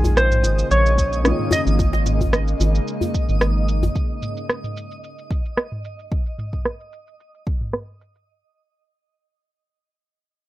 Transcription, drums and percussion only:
0.04 djembe tone, djembe bass, shaker
0.17 cross-stick, shaker
0.31 mid tom, shaker
0.43 djembe tone, shaker
0.59 shaker
0.71 shaker
0.86 shaker
0.98 kick, shaker
1.13 shaker
1.25 cross-stick, shaker
1.39 mid tom
1.51 djembe slap, djembe bass, shaker
1.67 shaker
1.79 kick, djembe tone, shaker
1.93 djembe slap, shaker
2.06 mid tom, djembe slap, shaker
2.21 kick, djembe tone, djembe bass, shaker
2.33 cross-stick, shaker
2.48 shaker
2.60 djembe tone, shaker
2.75 shaker
2.88 shaker
3.01 djembe bass, shaker
3.14 kick, djembe slap, shaker
3.29 mid tom, shaker
3.41 cross-stick, djembe slap, shaker
3.69 shaker
3.83 djembe slap, djembe bass, shaker
3.95 kick, shaker
4.22 mid tom, shaker
4.37 shaker
4.49 cross-stick, shaker
4.64 mid tom, shaker
4.77 shaker
4.91 shaker
5.04 shaker
5.18 shaker
5.31 kick, shaker
5.45 shaker
5.57 cross-stick, shaker
5.72 mid tom
5.85 shaker
5.99 shaker
6.12 kick, shaker
6.26 shaker
6.38 mid tom, shaker
6.53 kick, shaker
6.65 cross-stick, shaker
6.80 shaker
6.93 shaker
7.07 shaker
7.20 shaker
7.34 shaker
7.47 kick, shaker
7.61 mid tom, shaker
7.73 cross-stick, shaker
8.01 shaker
8.15 shaker

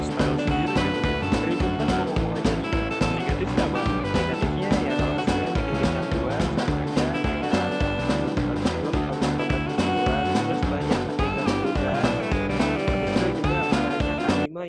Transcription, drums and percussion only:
0.09 snare
0.19 kick, snare, hi-hat pedal
0.37 snare
0.47 kick, snare
0.65 snare
0.76 kick, snare, hi-hat pedal
0.93 snare
1.03 kick, snare
1.21 snare
1.32 kick, snare, hi-hat pedal
1.49 snare
1.55 snare
1.60 kick, snare
1.78 snare
1.88 kick, snare, hi-hat pedal
2.06 snare
2.16 kick, snare
2.34 snare
2.45 kick, snare, hi-hat pedal
2.62 snare
2.73 kick, snare
2.90 snare
3.01 kick, snare, hi-hat pedal
3.19 snare
3.24 snare
3.29 kick, snare
3.47 snare
3.57 kick, snare, hi-hat pedal
3.75 snare
3.81 snare
3.86 kick, snare
4.04 snare
4.14 kick, snare, hi-hat pedal
4.32 snare
4.37 snare
4.42 kick, snare
4.61 snare
4.71 kick, snare, hi-hat pedal
4.89 snare
4.94 snare
4.99 kick, snare
5.17 snare
5.27 kick, snare, hi-hat pedal
5.45 snare
5.55 kick, snare
5.73 snare
5.83 kick, snare, hi-hat pedal
6.01 snare
6.11 kick, snare
6.29 snare
6.40 kick, snare, hi-hat pedal
6.57 snare
6.68 kick, snare
6.86 snare
6.91 snare
6.96 snare, hi-hat pedal
7.14 snare
7.24 kick, snare
7.42 snare
7.47 snare
7.53 snare, hi-hat pedal
7.70 snare
7.80 kick, snare
7.98 snare
8.04 snare
8.09 snare, hi-hat pedal
8.26 snare
8.37 kick, snare
8.55 snare
8.60 snare
8.65 snare, hi-hat pedal
8.83 snare
8.93 kick, snare
9.11 snare
9.22 snare, hi-hat pedal
9.39 snare
9.50 kick, snare
9.68 snare
9.78 snare, hi-hat pedal
9.96 snare
10.06 kick, snare
10.24 snare
10.29 snare
10.35 snare, hi-hat pedal
10.52 snare
10.63 kick, snare
10.80 snare
10.86 snare
10.91 snare, hi-hat pedal
11.08 snare
11.19 kick, snare
11.37 snare
11.47 snare, hi-hat pedal
11.65 snare
11.75 kick, snare
11.93 snare
11.99 snare
12.03 snare, hi-hat pedal
12.21 snare
12.31 kick, snare
12.49 snare
12.55 snare
12.60 snare, hi-hat pedal
12.77 snare
12.87 kick, snare
13.05 snare
13.11 snare
13.16 snare, hi-hat pedal
13.34 snare
13.44 kick, snare
13.61 snare
13.67 snare
13.72 snare, hi-hat pedal
13.89 snare
14.00 kick, snare
14.18 snare
14.28 snare, hi-hat pedal

